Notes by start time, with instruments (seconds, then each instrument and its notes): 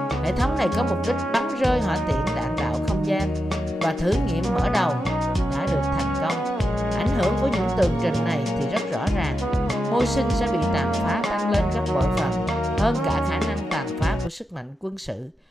Already playing: synth keys G#3 B3 D#4 F4, nylon-string guitar B3 F4, trombone C#4
0.09 picked electric bass C#2, nylon-string guitar C#3 G#3 B3 F4, trombone B3, cross-stick, closed hi-hat, shaker
0.25 nylon-string guitar G#3 B3 F4, shaker
0.40 synth keys G#3 B3 D#4 G#4, kick, closed hi-hat, shaker
0.45 trombone C#4
0.56 nylon-string guitar G#3 B3 F4, shaker
0.72 picked electric bass F2, nylon-string guitar C#3 G#3 B3 F4, closed hi-hat, shaker
0.87 shaker
1.03 nylon-string guitar C#3 G#3 B3 F4, trombone C#4, closed hi-hat, shaker
1.18 shaker
1.34 cross-stick, closed hi-hat, shaker
1.49 nylon-string guitar G#3 B3 F4, shaker
1.64 picked electric bass D#2, nylon-string guitar D#3 F#3 A#3 D#4, synth keys F#3 A#3 D#4 F#4, kick, closed hi-hat, shaker
1.69 trombone D#4
1.81 shaker
1.95 nylon-string guitar D#3 F#3 A#3 D#4, closed hi-hat, shaker
2.11 picked electric bass B1, kick, shaker
2.26 picked electric bass A#1, nylon-string guitar D#3 F#3 A#3 D#4, cross-stick, closed hi-hat, shaker
2.41 shaker
2.56 picked electric bass D#2, nylon-string guitar D#3 F#3 A#3 D#4, cross-stick, closed hi-hat, shaker
2.72 nylon-string guitar F#3 A#3 D#4, shaker
2.88 picked electric bass D#3, synth keys F#3 A#3 D#4 F#4, kick, closed hi-hat, shaker
3.03 nylon-string guitar F#3 A#3 D#4, shaker
3.18 picked electric bass D#2, nylon-string guitar D#3 F#3 A#3 D#4, closed hi-hat, shaker
3.35 shaker
3.50 nylon-string guitar D#3 F#3 A#3 D#4, cross-stick, closed hi-hat, shaker
3.67 shaker
3.81 cross-stick, closed hi-hat, shaker
3.97 nylon-string guitar F#3 A#3 D#4, shaker
4.12 picked electric bass B1, nylon-string guitar B2 F#3 B3 C#4, synth keys F#3 B3 C#4 F#4, string machine B4 C#5 F#5 C#6, kick, closed hi-hat, shaker
4.28 shaker
4.44 trombone B3, closed hi-hat, shaker
4.58 picked electric bass B1, nylon-string guitar F#3 B3 C#4, kick, shaker
4.74 nylon-string guitar B2 F#3 B3 C#4, picked electric bass B2, cross-stick, closed hi-hat, shaker
4.89 shaker
5.04 picked electric bass B1, nylon-string guitar B2 F#3 B3 C#4, trombone D#4, cross-stick, closed hi-hat, shaker
5.21 shaker
5.35 synth keys F#3 B3 C#4 F#4, trombone C#4, kick, closed hi-hat, shaker
5.52 shaker
5.65 picked electric bass C#2, nylon-string guitar B2 F#3 B3 C#4, closed hi-hat, shaker
5.81 nylon-string guitar F#3 B3 C#4, shaker
5.97 nylon-string guitar B2 F#3 B3 C#4, closed hi-hat, shaker
6.15 shaker
6.28 nylon-string guitar B2 F#3 B3 C#4, trombone B3, cross-stick, closed hi-hat, shaker
6.43 nylon-string guitar F#3 B3 C#4, shaker
6.58 picked electric bass A#1, nylon-string guitar A#2 F#3 A#3 C#4, synth keys F#3 A#3 C#4 F#4, trombone G#3, string machine A#4, kick, closed hi-hat, shaker
6.77 shaker
6.92 closed hi-hat, shaker
7.05 picked electric bass F#1, nylon-string guitar F#3 A#3 C#4, kick, shaker
7.21 picked electric bass C#2, nylon-string guitar A#2 F#3 A#3 C#4, cross-stick, closed hi-hat, shaker
7.37 shaker
7.51 picked electric bass A#1, nylon-string guitar A#2 F#3 A#3 C#4, cross-stick, closed hi-hat, shaker
7.56 trombone F#3
7.68 shaker
7.82 picked electric bass A#2, synth keys F#3 A#3 C#4 G#4, kick, closed hi-hat, shaker
7.87 trombone A#3
7.99 shaker
8.12 nylon-string guitar A#2 F#3 A#3 C#4, picked electric bass A#2, closed hi-hat, shaker
8.29 nylon-string guitar A#3 C#4, shaker
8.33 nylon-string guitar F#3
8.45 nylon-string guitar A#2 F#3 A#3 C#4, closed hi-hat, shaker
8.61 shaker
8.75 nylon-string guitar A#2 F#3 A#3 C#4, cross-stick, closed hi-hat, shaker
8.91 nylon-string guitar F#3 A#3 C#4, shaker
9.05 picked electric bass C#2, nylon-string guitar C#3 G#3 B3, synth keys G#3 B3 D#4, string machine G#4 F5 B5, kick, closed hi-hat, shaker
9.10 synth keys F4, nylon-string guitar F4
9.24 shaker
9.38 trombone B3, closed hi-hat, shaker
9.53 picked electric bass C#2, nylon-string guitar B3 F4, kick, shaker
9.57 nylon-string guitar G#3
9.68 nylon-string guitar C#3 G#3 B3 F4, picked electric bass C#3, trombone G#3, cross-stick, closed hi-hat, shaker
9.84 shaker
10.00 picked electric bass C#2, nylon-string guitar C#3 G#3 B3, trombone A#3, cross-stick, closed hi-hat, shaker
10.04 nylon-string guitar F4
10.15 nylon-string guitar G#3 F4, shaker
10.30 synth keys G#3 C#4 D#4 F4, kick, closed hi-hat, shaker
10.47 shaker
10.61 picked electric bass F2, nylon-string guitar C#3 G#3 B3 F4, closed hi-hat, shaker
10.76 nylon-string guitar G#3 B3 F4, shaker
10.92 nylon-string guitar C#3 G#3 F4, closed hi-hat, shaker
11.09 shaker
11.21 nylon-string guitar C#3 G#3 B3 F4, trombone G#3, cross-stick, closed hi-hat, shaker
11.38 nylon-string guitar B3 F4, shaker
11.42 nylon-string guitar G#3
11.54 picked electric bass D#2, nylon-string guitar D#3 F#3 A#3 D#4, synth keys F#3 A#3 D#4 F4, trombone F#3, string machine F#4 A#4 D#5 A#5, kick, closed hi-hat, shaker
11.63 synth keys F#4
11.71 shaker
11.86 trombone F#3, closed hi-hat, shaker
12.00 picked electric bass B1, nylon-string guitar F#3 A#3 D#4, kick, shaker
12.15 picked electric bass A#1, nylon-string guitar D#3 F#3 A#3 D#4, cross-stick, closed hi-hat, shaker
12.32 shaker
12.47 picked electric bass D#2, nylon-string guitar D#3 F#3 A#3 D#4, trombone A#3, cross-stick, closed hi-hat, shaker
12.64 shaker
12.77 picked electric bass D#3, synth keys F#3 A#3 D#4 F#4, kick, closed hi-hat, shaker
12.95 trombone C#4, shaker
13.08 picked electric bass D#2, nylon-string guitar D#3 F#3 A#3 D#4, closed hi-hat, shaker
13.25 nylon-string guitar F#3 A#3 D#4, shaker
13.40 nylon-string guitar D#3 F#3 A#3 D#4, cross-stick, closed hi-hat, shaker
13.57 shaker
13.70 nylon-string guitar D#3 F#3 A#3 D#4, cross-stick, closed hi-hat, shaker
13.86 nylon-string guitar F#3 A#3 D#4, shaker
14.00 picked electric bass B1, nylon-string guitar B2 F#3 B3 C#4, synth keys F#3 B3 C#4 F#4, string machine B4 C#5 B5, kick, closed hi-hat, shaker
14.19 shaker